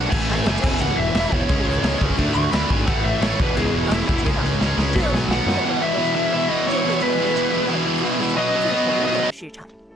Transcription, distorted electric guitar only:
Already playing: D4
0.10 A2 E3 A3
0.45 A2 E3 A3
0.62 E2 B2 E3
0.80 E2 B2 E3
1.15 E2 B2 E3
1.32 E2 B2 E3
1.50 C#3 G#3 C#4
1.83 C#3 G#3 C#4
2.01 C#3 G#3 C#4
2.18 D3 A3 D4
2.52 D3 A3 D4
2.69 D3 A3 D4
2.86 A2 E3 A3
3.21 A2 E3 A3
3.38 E2 B2 E3
3.55 E2 B2 E3
3.90 E2 B2 E3
4.07 E2 B2 E3
4.24 C#3 G#3 C#4
4.61 C#3 G#3 C#4
4.77 C#3 G#3 C#4
4.96 B2 F#3 B3
5.31 B2 F#3 B3
5.47 B2 F#3 B3
5.64 E2 B2 E3
5.81 E2 B2 E3
5.98 E2 B2 E3
6.16 E2 B2 E3
6.32 E2 B2 E3
6.50 E2 B2 E3
6.67 E2 B2 E3
6.84 E2 B2 E3
7.02 E2 B2 E3
7.19 E2 B2 E3
7.37 E2 B2 E3
7.52 E2 B2 E3
7.69 E2 B2 E3
7.86 E2 B2 E3
8.04 E2 B2 E3
8.21 E2 B2 E3
8.37 B2 F#3 B3
8.55 B2 F#3 B3
8.73 B2 F#3 B3
8.89 B2 F#3 B3
9.06 B2 F#3 B3
9.23 B2 F#3 B3

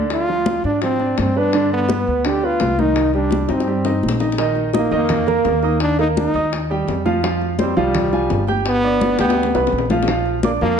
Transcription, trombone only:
0.12 F4
0.66 D4
0.83 C4
1.21 C4
1.38 D4
1.73 B3
2.27 G4
2.45 F4
2.80 D#4
3.15 D4
3.52 C4
4.77 A#3
4.96 A#3
5.82 D4
6.00 D#4
6.18 D#4
7.60 G3
7.78 G3
8.67 B3
9.20 B3
10.44 A#3
10.61 A#3

